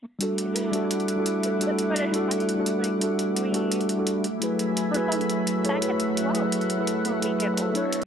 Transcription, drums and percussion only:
0.21 closed hi-hat
0.38 closed hi-hat
0.56 closed hi-hat
0.73 closed hi-hat
0.91 closed hi-hat
1.00 closed hi-hat
1.08 closed hi-hat
1.26 closed hi-hat
1.43 closed hi-hat
1.61 closed hi-hat
1.79 closed hi-hat
1.96 closed hi-hat
2.14 closed hi-hat
2.31 closed hi-hat
2.40 closed hi-hat
2.49 closed hi-hat
2.66 closed hi-hat
2.84 closed hi-hat
3.01 closed hi-hat
3.19 closed hi-hat
3.36 closed hi-hat
3.54 closed hi-hat
3.72 closed hi-hat
3.81 closed hi-hat
3.89 closed hi-hat
4.07 closed hi-hat
4.24 closed hi-hat
4.42 closed hi-hat
4.59 closed hi-hat
4.77 closed hi-hat
4.94 closed hi-hat
5.12 closed hi-hat
5.21 closed hi-hat
5.29 closed hi-hat
5.47 closed hi-hat
5.65 closed hi-hat
5.82 closed hi-hat
6.00 closed hi-hat
6.17 closed hi-hat
6.35 closed hi-hat
6.52 closed hi-hat
6.61 closed hi-hat
6.70 closed hi-hat
6.87 closed hi-hat
7.05 closed hi-hat
7.22 closed hi-hat
7.40 closed hi-hat
7.57 closed hi-hat
7.75 closed hi-hat
7.93 closed hi-hat

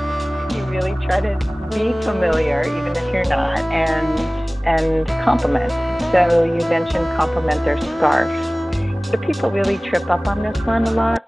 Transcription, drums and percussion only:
0.20 closed hi-hat
0.50 snare, closed hi-hat
0.81 closed hi-hat
1.11 closed hi-hat
1.41 kick, closed hi-hat
1.71 closed hi-hat
2.02 closed hi-hat
2.33 snare, closed hi-hat
2.63 closed hi-hat
2.94 snare, closed hi-hat
3.24 kick, closed hi-hat
3.56 closed hi-hat
3.86 closed hi-hat
4.17 snare, closed hi-hat
4.47 closed hi-hat
4.77 closed hi-hat
5.08 kick, closed hi-hat
5.39 closed hi-hat
5.69 closed hi-hat
5.99 snare, closed hi-hat
6.30 closed hi-hat
6.60 closed hi-hat
6.90 kick, closed hi-hat
7.20 closed hi-hat
7.51 closed hi-hat
7.81 snare, closed hi-hat
8.12 closed hi-hat
8.43 closed hi-hat
8.73 kick, closed hi-hat
9.03 closed hi-hat
9.33 closed hi-hat
9.64 snare, closed hi-hat
9.94 closed hi-hat
10.25 kick, closed hi-hat
10.55 kick, closed hi-hat
10.85 closed hi-hat

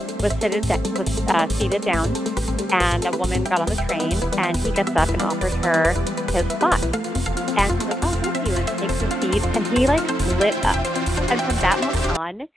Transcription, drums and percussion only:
0.09 closed hi-hat
0.20 open hi-hat
0.30 closed hi-hat
0.41 closed hi-hat
0.52 closed hi-hat
0.63 open hi-hat
0.74 closed hi-hat
0.85 closed hi-hat
0.96 closed hi-hat
1.06 open hi-hat
1.17 closed hi-hat
1.28 closed hi-hat
1.39 closed hi-hat
1.50 open hi-hat
1.61 closed hi-hat
1.72 closed hi-hat
1.82 closed hi-hat
1.93 open hi-hat
2.04 closed hi-hat
2.15 closed hi-hat
2.26 closed hi-hat
2.37 open hi-hat
2.48 closed hi-hat
2.59 closed hi-hat
2.69 closed hi-hat
2.80 open hi-hat
2.91 closed hi-hat
3.02 closed hi-hat
3.13 closed hi-hat
3.24 open hi-hat
3.35 closed hi-hat
3.46 closed hi-hat
3.56 closed hi-hat
3.67 open hi-hat
3.78 closed hi-hat
3.89 closed hi-hat
4.00 closed hi-hat
4.11 open hi-hat
4.22 closed hi-hat
4.33 closed hi-hat
4.43 closed hi-hat
4.54 open hi-hat
4.65 closed hi-hat
4.76 closed hi-hat
4.87 closed hi-hat
4.98 open hi-hat
5.09 closed hi-hat
5.20 closed hi-hat
5.30 closed hi-hat
5.41 open hi-hat
5.52 closed hi-hat
5.63 closed hi-hat
5.74 closed hi-hat
5.85 open hi-hat
5.96 closed hi-hat
6.07 closed hi-hat
6.17 closed hi-hat
6.28 open hi-hat
6.39 closed hi-hat
6.50 closed hi-hat
6.61 closed hi-hat
6.72 open hi-hat
6.83 closed hi-hat
6.93 closed hi-hat
7.04 closed hi-hat
7.15 open hi-hat
7.26 closed hi-hat
7.37 closed hi-hat
7.48 closed hi-hat
7.59 open hi-hat
7.70 closed hi-hat
7.80 closed hi-hat
7.91 closed hi-hat
8.02 open hi-hat
8.13 closed hi-hat
8.24 closed hi-hat
8.35 closed hi-hat
8.46 open hi-hat
8.56 closed hi-hat
8.67 closed hi-hat
8.78 closed hi-hat
8.89 open hi-hat
9.00 closed hi-hat
9.11 closed hi-hat
9.22 closed hi-hat
9.32 open hi-hat
9.43 closed hi-hat
9.54 closed hi-hat
9.65 closed hi-hat
9.76 open hi-hat
9.87 closed hi-hat
9.98 closed hi-hat
10.08 closed hi-hat
10.19 open hi-hat
10.30 closed hi-hat
10.41 closed hi-hat
10.52 closed hi-hat
10.63 open hi-hat
10.74 closed hi-hat
10.85 closed hi-hat
10.96 closed hi-hat
11.06 open hi-hat
11.17 closed hi-hat
11.28 closed hi-hat
11.39 closed hi-hat
11.50 open hi-hat
11.61 closed hi-hat
11.72 closed hi-hat
11.83 closed hi-hat
11.93 open hi-hat
12.04 closed hi-hat

